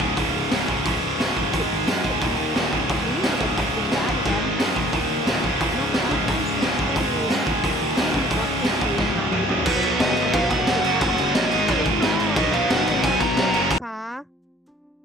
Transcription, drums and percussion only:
0.00 kick
0.17 kick, open hi-hat
0.51 snare, open hi-hat
0.68 kick
0.86 kick, open hi-hat
1.20 snare, open hi-hat
1.37 kick
1.54 kick, open hi-hat
1.88 snare, open hi-hat
2.04 kick
2.22 kick, open hi-hat
2.56 snare, open hi-hat
2.73 kick
2.90 kick, open hi-hat
3.24 snare, open hi-hat
3.41 kick
3.57 kick, open hi-hat
3.92 snare, open hi-hat
4.09 kick
4.25 kick, crash
4.60 snare, open hi-hat
4.76 kick
4.93 kick, open hi-hat
5.27 snare, open hi-hat
5.44 kick
5.60 kick, open hi-hat
5.94 snare, open hi-hat
6.11 kick
6.28 kick, open hi-hat
6.62 snare, open hi-hat
6.79 kick
6.96 kick, open hi-hat
7.30 snare, open hi-hat
7.47 kick
7.64 kick, open hi-hat
7.97 snare, open hi-hat
8.14 kick
8.31 kick, open hi-hat
8.64 snare, open hi-hat
8.81 kick
8.98 kick, snare
9.15 high tom
9.32 mid tom
9.49 floor tom
9.66 kick, crash
9.83 crash
10.00 snare, crash
10.17 crash
10.33 kick, crash
10.50 kick, crash
10.67 snare, crash
10.84 crash
11.01 kick, crash
11.18 crash
11.35 snare, crash
11.52 crash
11.68 kick, crash
11.86 kick, crash
12.02 snare, crash
12.20 crash
12.36 kick, crash
12.53 crash
12.70 snare, crash
12.87 crash
13.03 kick, crash
13.21 kick, crash
13.37 snare, crash
13.54 crash
13.71 kick, crash

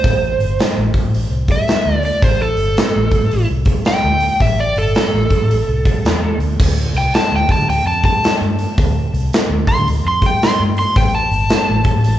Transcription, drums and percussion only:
0.04 kick, open hi-hat
0.40 open hi-hat
0.59 snare, open hi-hat
0.94 kick, open hi-hat
1.14 open hi-hat
1.48 kick, open hi-hat
1.68 snare, open hi-hat
2.03 open hi-hat
2.22 kick, open hi-hat
2.57 open hi-hat
2.77 snare, open hi-hat
3.11 kick, open hi-hat
3.31 open hi-hat
3.65 kick, open hi-hat
3.85 snare, open hi-hat
4.20 open hi-hat
4.40 kick, open hi-hat
4.76 open hi-hat
4.95 snare, open hi-hat
5.30 kick, open hi-hat
5.51 open hi-hat
5.85 kick, open hi-hat
6.05 snare, open hi-hat
6.40 open hi-hat
6.59 kick, crash
6.94 open hi-hat
7.14 snare, open hi-hat
7.49 kick, open hi-hat
7.70 open hi-hat
8.03 kick, open hi-hat
8.24 snare, open hi-hat
8.59 open hi-hat
8.78 kick, open hi-hat
9.14 open hi-hat
9.33 snare, open hi-hat
9.67 kick, open hi-hat
9.88 open hi-hat
10.22 kick, open hi-hat
10.42 snare, open hi-hat
10.77 open hi-hat
10.96 kick, open hi-hat
11.31 open hi-hat
11.49 snare, open hi-hat
11.84 kick, open hi-hat
12.04 open hi-hat

